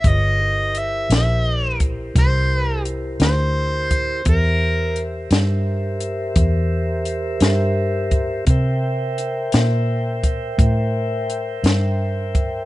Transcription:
<<
  \new Staff \with { instrumentName = "Harmonica" } { \time 12/8 \key c \mixolydian \tempo 4. = 57 ees''4 e''8 e''4 r8 c''4 r8 c''4. | bes'4 r1 r4 | r1. | }
  \new Staff \with { instrumentName = "Tonewheel organ" } { \time 12/8 \key c \mixolydian <f' aes' b' des''>8 <e' g' bes' c''>1~ <e' g' bes' c''>4. | <g' bes' c'' e''>1. | <bes' c'' e'' g''>1. | }
  \new Staff \with { instrumentName = "Fingered electric bass" } { \clef bass \time 12/8 \key c \mixolydian g,,4. bes,,4. c,4. d,4. | e,4. g,4. e,4. g,4. | c4. bes,4. a,4. g,4. | }
  \new DrumStaff \with { instrumentName = "Drums" } \drummode { \time 12/8 <hh bd>4 hh8 <hh sn>4 <hh bd>8 <hh bd sn>4 hh8 <hh sn>4 <hh bd>8 | <hh bd>4 hh8 <hh sn>4 hh8 <hh bd>4 hh8 <hh sn>4 <hh bd>8 | <hh bd>4 hh8 <hh sn>4 <hh bd>8 <hh bd>4 hh8 <hh sn>4 <hh bd>8 | }
>>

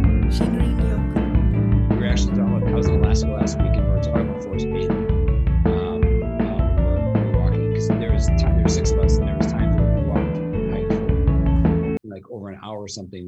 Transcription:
<<
  \new Staff \with { instrumentName = "Soft synth lead" } { \time 4/4 \key d \major \tempo 4 = 160 r1 | r2 r8. r32 b'32 a'8 a'8~ | a'8 e''4 e''8 d''4 b'4 | a'8 a'4. r4 a'8 a'8~ |
a'8 e''4 e''8 d''8. c''8. b'8 | a'4 e''2 a'8 a'8~ | a'8 e''4 e''8 d''8 cis''8 b'4 | a'8 a'4. r4 a'8 a'8 | }
  \new Staff \with { instrumentName = "Clean electric guitar" } { \time 4/4 \key d \major <a f'>8 <bes g'>4 <c' a'>8 <d' bes'>8 <c' a'>8 <d' a'>8 <d' b'>8 | <d' g'>8 <cis' a'>4 <d' b'>8 <e' cis''>8 <cis' a'>8 <d' a'>8 <a fis'>8 | <a e'>8 <b g'>4 <cis' a'>8 <d' b'>8 <cis' a'>8 <d' a'>8 <d' b'>8 | <a fis'>8 <cis' a'>4 <d' b'>8 <e' cis''>8 <cis' a'>8 <cis' a'>8 <a fis'>8 |
<a f'>8 <bes g'>4 <c' a'>8 <d' bes'>8 <c' a'>8 <d' a'>8 <d' b'>8 | <d' a'>8 <d' b'>4 <cis' a'>8 <d' g'>8 <g e'>8 <d' g'>8 <cis' a'>8 | <a e'>8 <b g'>4 <cis' a'>8 <d' b'>8 <cis' a'>8 <d' a'>8 <d' b'>8 | <a fis'>8 <cis' a'>4 <d' b'>8 <e' cis''>8 <cis' a'>8 <cis' a'>8 <a fis'>8 | }
  \new Staff \with { instrumentName = "Steel-string acoustic guitar" } { \time 4/4 \key d \major <bes, f a d'>8 <f a d'>8 <bes, f a d'>8 <f a d'>8 <bes, f a d'>8 <f a d'>8 <bes, f a d'>8 <g d' e'>8 | <a, d g d' e'>8 <g d' e'>8 <d g d' e'>8 <g d' e'>8 <a, d g d' e'>8 <g d' e'>8 <d g d' e'>8 <g d' e'>8 | r1 | r1 |
r1 | r1 | <d e a d'>8 <e a d'>8 <d e a d'>8 <e a d'>8 <d e a d'>8 <e a d'>8 <d e a d'>8 <e a d'>8 | <fis, cis e a cis'>8 <e a cis'>8 <cis e a cis'>8 <e a cis'>8 <fis, cis e a cis'>8 <e a cis'>8 <cis e a cis'>8 <e a cis'>8 | }
  \new Staff \with { instrumentName = "Fingered electric bass" } { \clef bass \time 4/4 \key d \major bes,,2~ bes,,8 c,8 bes,,8 a,,8~ | a,,2~ a,,8 a,,8 b,,8 cis,8 | d,4. a,,8 a,,8 d,4 r8 | fis,,4. e,,8 cis,8 e,4 r8 |
bes,,4. f,,8 f,8 a,4 a,,8~ | a,,4. d,8 e,8 e,4 r8 | d,4. a,,8 a,,8 d,4 r8 | fis,,4. e,,8 cis,8 e,4 r8 | }
  \new DrumStaff \with { instrumentName = "Drums" } \drummode { \time 4/4 <hh bd>8 <hh bd>8 <hh sn>8 <hh bd>8 <hh bd>8 hh8 <hh sn>8 <hh bd>8 | hh8 <hh bd>8 <hh sn>8 <hh bd>8 hh8 hh8 sn8 toml16 tomfh16 | <hh bd>8 hh8 <hh sn>8 <hh bd>8 <hh bd>8 hh8 <hh sn>8 hh8 | hh8 hh8 <hh sn>8 <hh bd>8 <hh bd>8 <hh bd>8 <hh sn>8 hh8 |
<hh bd>8 hh8 <hh sn>8 <hh bd>8 <hh bd>8 hh8 <hh sn>8 <hh bd>8 | hh8 hh8 <hh sn>8 <hh bd>8 <hh bd>8 <hh bd>8 <hh sn>8 <hh bd>8 | <hh bd>8 hh8 <hh sn>8 <hh bd>8 <hh bd>8 hh8 <hh sn>8 hh8 | hh8 hh8 <hh sn>8 <hh bd>8 <hh bd>8 <hh bd>8 <hh sn>8 hh8 | }
>>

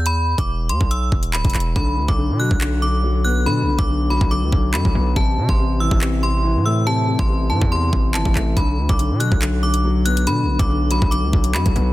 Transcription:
<<
  \new Staff \with { instrumentName = "Synth bell" } { \time 4/4 \key b \phrygian \tempo 4 = 141 b''8. d'''8. c'''8 e'''4 b''4 | b''8. d'''8. fis'''4 d'''4 fis'''8 | b''8. d'''8. b''8 d'''4 b''4 | a''8. c'''8. e'''4 c'''4 e'''8 |
a''8. c'''8. a''8 c'''4 a''4 | b''8. d'''8. fis'''4 d'''4 fis'''8 | b''8. d'''8. b''8 d'''4 b''4 | }
  \new Staff \with { instrumentName = "Grand piano" } { \clef bass \time 4/4 \key b \phrygian r1 | d8 d8 d8 fis8 d8 d8 fis8 b8 | d8 d8 d8 fis8 d8 d8 fis8 b8 | c8 c8 c8 e8 c8 c8 e8 a8 |
c8 c8 c8 e8 c8 c8 e8 a8 | d8 d8 d8 fis8 d8 d8 fis8 b8 | d8 d8 d8 fis8 d8 d8 fis8 b8 | }
  \new Staff \with { instrumentName = "808-style bass" } { \clef bass \time 4/4 \key b \phrygian e,8. e,,8. e,16 b,,8. e,,8 d,,16 e,,16 e,,8 | b,,8 d,16 b,,8 b,8 b,,2~ b,,16 | b,16. b,,16. b,,4 b,,8 d,16 b,,8 fis,16 b,,16 b,,8 | a,,8 c16 a,,4 a,,4. a,8.~ |
a,8. a,,8. a,16 e,8. a,,8 g,,16 a,,16 a,,8 | b,,8 d,16 b,,8 b,8 b,,2~ b,,16 | b,16. b,,16. b,,4 b,,8 d,16 b,,8 fis,16 b,,16 b,,8 | }
  \new DrumStaff \with { instrumentName = "Drums" } \drummode { \time 4/4 hh8. <hh bd>16 r8 hh16 bd16 hh8 bd16 hh16 hc16 <hh bd>32 hh32 <hc hh>32 hh16. | bd8. bd16 r8. bd16 hc4 r4 | r8. bd16 r8. bd16 r8 bd8 hc16 bd8. | bd8. bd16 r8. bd16 hc4 r4 |
r8. bd16 r8. bd16 r8 bd8 hc16 bd16 hc8 | <hh bd>8. <hh bd>16 hh8 hh16 bd16 <hc hh>8. hh16 r8 hh16 hh16 | hh8. <hh bd>16 r8 hh16 bd16 hh8 bd16 hh16 hc16 <hh bd>16 hh8 | }
>>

